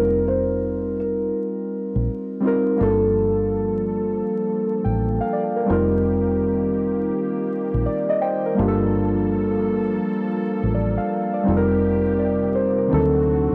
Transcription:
Already playing: F1 G3 C4 D#4 F4 A#4
0.28 C5
1.00 A#4
1.96 A#1
2.40 G3 C4 D#4
2.45 F4 A#4
2.76 F3 G3 A#3 D4 A4
2.81 G1 F4 A4
4.84 A1 G5
5.21 F5
5.33 D5
5.56 A#4
5.66 D#3 G3 C4 D#4 G4
5.70 F1 F4 A#4
7.74 A#1
7.86 D5
8.09 D5 D#5
8.21 C5 G5
8.46 A#4
8.55 G3 A#3 D4 A4
8.59 G1 F3 F4 G4
8.68 A4
10.63 A1
10.74 D5
10.97 F5
11.34 D5
11.44 C3 G3 C4 D#4 G4
11.48 F1 F4 A4
11.57 A#4
12.19 D5
12.55 C5
12.78 A#4
12.88 D#3 C4 D4
12.92 D2 F#3 C4 D#4 F#4 A4

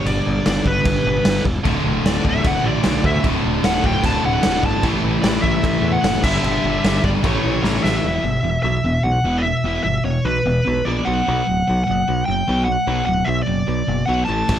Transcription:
Already playing: G2 D3 G3
0.06 G1 D5, crash
0.27 G1
0.46 G1 D5, snare, crash
0.65 G1 B4, kick
0.85 G1, kick, crash
1.06 G1
1.25 G1, snare, crash
1.45 E1, kick
1.65 D1 D2 A2 D3, kick, crash
1.84 D1
2.04 D1 D5, snare, crash
2.25 D1, kick
2.29 E5
2.44 D1 F#5, kick, crash
2.64 A1 D5
2.84 B1, snare, crash
3.04 D2 E5, kick
3.24 D1 D2 A2 D3, kick, crash
3.45 D1
3.64 D1 F#5, snare, crash
3.84 D1 G5, kick
4.04 D1 A5, kick, crash
4.25 D1 F#5
4.43 D1, snare, crash
4.63 G1 A5, kick
4.82 A1 A2 E3 A3, kick, crash
5.04 A1
5.22 A1 D5, snare, crash
5.42 A1 E5, kick
5.63 A1, kick, crash
5.82 E2
5.92 F#5
6.03 F#1, snare, crash
6.23 G1 G2 D3 G3 E5, kick, crash
6.43 G1, crash
6.64 G1
6.84 G1, snare, crash
7.04 G1 D5, kick
7.23 A1 A2 E3 A3 C#5, kick, crash
7.45 A1
7.63 A1 C#5, snare
7.84 A1 E5, snare
8.04 E1 E2 B2 E3
8.24 G1 E2 B2
8.43 E1 E2 B2
8.63 B1 E2 B2 E5
8.84 E1 E2 B2
9.03 B1 E2 B2 F#5
9.24 E1 E2 B2 E3
9.38 D5
9.43 E2 B2 E5
9.64 E1 E2 B2 E3
9.83 G1 E2 B2 E5
10.04 E1 E2 B2 C#5
10.25 B1 E2 B2 B4
10.46 E1 E2 B2
10.65 B1 E2 B2
10.85 A#1 E2 B2 E3 D5
11.05 B1 B2 F#3 B3 F#5
11.26 B1 B2 F#3 B3
11.47 D1 B2 F#3
11.67 B1 B2 F#3
11.84 B2 F#3 F#5
11.90 F#1
12.08 B1 B2 F#3
12.26 F#1 B2 F#3 G5
12.48 B1 B2 F#3 B3
12.64 B2 F#3 F#5
12.87 B1 B2 F#3 B3
13.06 D1 B2 F#3 F#5
13.25 B1 B2 F#3 E5
13.43 D5
13.47 F#1 B2 F#3
13.68 B1 B2 F#3
13.88 F#1 B2 F#3
14.06 B1 B2 F#3 B3 F#5
14.25 A1 A2 E3 A3 A5
14.49 A1 A2 E3 A3, kick, crash

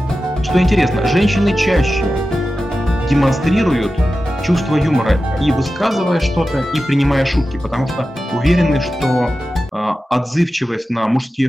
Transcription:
0.07 D2 D3 A3 C4 D4 F#4 A4 C5 F#5, pandeiro, tamborim, shaker, surdo
0.22 A4 C5 F#5, pandeiro, shaker
0.34 A3 C4, muted cavaquinho stroke, pandeiro, tamborim, surdo
0.38 F#4
0.46 D2 A3 C4 A4 C5 F#5, pandeiro, tamborim, shaker
0.51 F#4
0.64 A1 A2, pandeiro, shaker, surdo
0.77 A4 C5 F#5, pandeiro, shaker
0.89 A3 C4 D4 F#4 G4 A4 C5 F#5, pandeiro, shaker
1.03 F3 A#3 D4 A4 C5 F#5, pandeiro, tamborim, shaker
1.18 G1 G2 F4 G4 A#4 D5 F5, pandeiro, shaker, surdo
1.33 A#4 D5 F5, pandeiro, tamborim, shaker
1.46 F3 A#3 D4 A4, muted cavaquinho stroke, pandeiro, tamborim
1.61 pandeiro, shaker
1.74 G1 D3 G4 A#4 D5 F5, pandeiro, shaker, surdo
1.88 A#4 D5 F5, pandeiro, tamborim, shaker
2.00 F3 A#3 D4 G4 A#4 D5 F5, pandeiro, tamborim
2.14 G1 A#4 D5 F5, pandeiro, shaker
2.29 G1 G2 F3 A#3 D4 F4 G4 A#4 D5 F5, pandeiro, tamborim, shaker, surdo
2.43 A#4 D5 F5, pandeiro, shaker
2.57 F3 A#3 D4, muted cavaquinho stroke, pandeiro, tamborim, shaker
2.70 G1 F3 A#3 D4 A#4 D5 F5, pandeiro, tamborim, shaker
2.86 D2 D3 D4, pandeiro, shaker, surdo
3.00 A#4 D5 F5, pandeiro, shaker
3.12 F3 A#3 D4 G4 A#4 D5 F5, pandeiro
3.26 A#3 E4 G#4 A#4 D5 F5, pandeiro, tamborim, shaker
3.41 F#1 F#3 F#4 A#4 C#5 E5, pandeiro, shaker, surdo
3.55 A#4 C#5 E5, pandeiro, tamborim, shaker
3.68 A#3 E4 G#4, muted cavaquinho stroke, pandeiro, tamborim, shaker
3.83 pandeiro, shaker
3.97 F#1 C#3 D#4 F#4 A#4 C#5 E5, pandeiro, shaker, surdo
4.13 A#4 C#5 E5, pandeiro, tamborim, shaker
4.24 A#3 C#4 E4 F#4 G#4 A#4 C#5 E5, pandeiro, tamborim, shaker
4.38 F#1 A#4 C#5 E5, pandeiro, shaker
4.53 A1 A2 G3 C#4 E4 A4 C#5 G5, pandeiro, tamborim, shaker, surdo
4.67 A4 C#5 G5, pandeiro, shaker
4.81 A2 G3 C#4 E4, muted cavaquinho stroke, pandeiro, tamborim
4.93 G3 C#4 E4 A4 C#5 G5, pandeiro, tamborim, shaker
5.09 G2 E3, pandeiro, shaker, surdo
5.23 A4 C#5 G5, pandeiro, shaker
5.36 E2 G3 C#4 E4 A4 C#5 G5, pandeiro
5.48 C4 F4 A4 C#5 G5, pandeiro, tamborim, shaker
5.64 D3 F4 A4 C5 D5, pandeiro, surdo
5.80 pandeiro
5.91 C4 F4 A4 C5 D5, pandeiro
6.05 F4 A4 C5 D5, pandeiro
6.20 A2 C4 F4 A4 D5, pandeiro, surdo
6.35 A4 C5 D5, pandeiro
6.47 F4 A4 C5 D5 E5, pandeiro
6.62 C4 F4 A4 C5 D5, pandeiro
6.75 D3 F4 A4 C5 D5 F5, pandeiro, surdo
6.92 pandeiro
7.03 C4 F4 A4 C5 D5, pandeiro, surdo
7.16 F4 A4 C5 D5, pandeiro
7.32 A2 C4 F4 A4, pandeiro, surdo
7.46 A4 C5 D5, pandeiro
7.60 pandeiro
7.72 G3 C4 E4 A4 C5 D5, pandeiro
7.87 A2 G4 C5 E5 A5, pandeiro, surdo
8.04 pandeiro
8.14 G3 C4 E4 G4 C5 D5 E5 A5, pandeiro
8.28 G4 C5 E5 A5, pandeiro
8.44 E3 D5, pandeiro, surdo
8.58 G3 C4 E4 C5 E5 A5, pandeiro
8.70 G4 C5 E5 A5, pandeiro
8.83 A3 C4 F#4 C5 E5 A5, pandeiro
8.93 G5
8.98 D3 D4 A4 C5 F#5, pandeiro, surdo
9.15 pandeiro
9.26 A3 C4 D4 F#4 A4 C5 F#5, pandeiro, surdo
9.39 D4 A4 C5 F#5, pandeiro
9.54 A2 A5, pandeiro, surdo

